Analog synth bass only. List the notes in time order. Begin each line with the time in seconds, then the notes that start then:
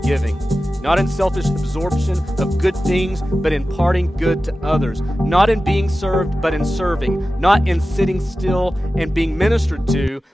0.04 D2
0.40 G1
0.63 G1
0.87 G1
1.21 G1
1.57 G1
1.91 D2
2.27 G1
2.51 D2
2.74 G1
3.08 G1
3.45 G1
3.79 D2
4.15 G1
4.38 G1
4.62 G1
4.96 G1
5.32 G1
5.66 D2
6.02 G1
6.26 G1
6.49 G1
6.83 G1
7.20 G1
7.54 D2
7.90 G1
8.13 G1
8.37 G1
8.71 G1
9.07 G1
9.41 D2
9.77 G1
10.01 G2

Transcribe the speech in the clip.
giving not in selfish absorption of good things, but in parting good to others, not in being served, but in serving, not in sitting still and being ministered to,